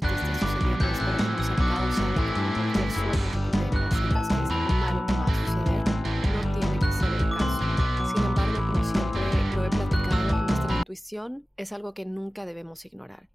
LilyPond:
<<
  \new Staff \with { instrumentName = "Glockenspiel" } { \time 4/4 \key a \dorian \tempo 4 = 155 fis'''4 d'''4 g'''8 fis'''8 e'''8 e'''8 | d'''2. r4 | r4. fis'''8 e'''8 a''4 b''8~ | b''2.~ b''8 r8 |
r4. fis'''8 e'''8. d'''16 c'''4 | d'''8 d'''4 r2 r8 | r4. fis'''8 e'''8 a''4 b''8 | }
  \new Staff \with { instrumentName = "Clean electric guitar" } { \clef bass \time 4/4 \key a \dorian <g b d' fis'>2 <a, e c' e' a'>2 | <b, fis b d' fis'>4. <a, e a c' e'>2 <a, e a c' e'>8 | g8 g8 b8 fis'8 a,8 e8 c'8 e8 | b,8 fis8 b8 a,8 e'8 e8 c'8 e8 |
g8 g8 b8 fis'8 a,8 e8 c'8 e8 | b,8 fis8 b8 a,8 e'8 e8 c'8 e8 | g8 g8 b8 fis'8 a,8 e8 c'8 e8 | }
  \new Staff \with { instrumentName = "Distorted electric guitar" } { \clef bass \time 4/4 \key a \dorian <g, d g b d'>2 <a, e c' e' a'>2 | <b, fis b d' fis'>4. <a, e a c' e'>2~ <a, e a c' e'>8 | <g, d g>8 <g, d>8 <g, d>8 <g, d>8 <a, e c'>8 <a, e>8 <a, e>8 <a, e c'>8 | <b, fis b>8 <b, fis>8 <b, fis>8 <a, e c'>8 <a, e>8 <a, e>8 <a, e>8 <a, e c'>8 |
<g, d g>8 <g, d>8 <g, d>8 <g, d>8 <a, e c'>8 <a, e>8 <a, e>8 <a, e c'>8 | <b, fis b>8 <b, fis>8 <b, fis>8 <a, e c'>8 <a, e>8 <a, e>8 <a, e>8 <a, e c'>8 | <g, d g>8 <g, d>8 <g, d>8 <g, d>8 <a, e c'>8 <a, e>8 <a, e>8 <a, e c'>8 | }
  \new Staff \with { instrumentName = "Picked electric bass" } { \clef bass \time 4/4 \key a \dorian g,,8 d,8 g,,8 b,,8 a,,8 a,,8 a,8 a,,8 | b,,8 b,,8 g,,8 a,,8 g,8 a,8 g,,8 fis,,8 | g,,8 g,,8 g,,8 g,,8 a,,4 c,8 e,8 | b,,4 b,,8 a,,8 a,,8 a,,8 a,,8 a,,8 |
g,,8 g,,8 g,,8 g,,8 a,,4 c,8 a,,8 | b,,4 b,,8 a,,8 a,,8 a,,8 a,,8 fis,,8 | g,,8 g,,8 g,,8 g,,8 a,,4 c,8 bes,,8 | }
  \new DrumStaff \with { instrumentName = "Drums" } \drummode { \time 4/4 <hh bd>8 hh8 <hh sn>8 <hh bd>8 <hh bd>8 hh8 <hh sn>8 hh8 | <hh bd>8 hh8 <hh sn>8 <hh bd>8 hh8 hh8 <hh sn>8 hh8 | <cymc hh bd>8 hh8 <hh sn>8 <hh bd>8 <hh bd>8 <hh bd>8 <hh sn>8 hh8 | <hh bd>8 hh8 <hh sn>8 <hh bd>8 hh8 <hh bd>8 <hh sn>8 hh8 |
<hh bd>8 hh8 <hh sn>8 <hh bd>8 <hh bd>8 <hh bd>8 <hh sn>8 hh8 | <hh bd>8 hh8 <hh sn>8 <hh bd>8 hh8 <hh bd>8 <hh sn>8 hh8 | <hh bd>8 hh8 <hh sn>8 <hh bd>8 <hh bd>8 <hh bd>8 <hh sn>8 hh8 | }
>>